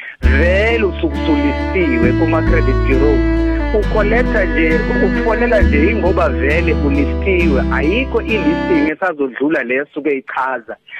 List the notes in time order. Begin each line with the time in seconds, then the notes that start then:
0.23 D2 D3 A3 D4 E4
0.69 A3 D4 E4
1.13 D3 A3 D4 E4
1.58 A3 D4 E4
1.80 E4
2.02 A1 D3 A3 D4 E4
2.47 A1 A3 D4 E4 F#4
2.91 D3 A3 D4 E4
3.37 A3 D4 E4
3.60 D4
3.81 G1 G2 D3 E3 G3 B3 E4
4.26 E3 G3 B3 E4
4.70 G2 D3 E3 G3 B3 E4
5.15 E3 G3 B3 E4
5.60 D2 E3 G3 B3 E4
6.05 D2 E3 G3 B3 E4
6.50 G2 D3 E3 G3 B3 E4
6.95 E3 G3 B3 E4
7.39 C2 C3 E3 G3 C4 E4
7.83 G3 C4 E4
8.28 C3 E3 G3 C4 D4 E4
8.75 G3 C4 E4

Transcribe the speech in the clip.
Vele usukusulistiwe kuma-credit bureaus. Ucollector nje ukufonela nje ingoba vele ulistiwe. Ayikho ilisting esazodlula leyo suke ichaza.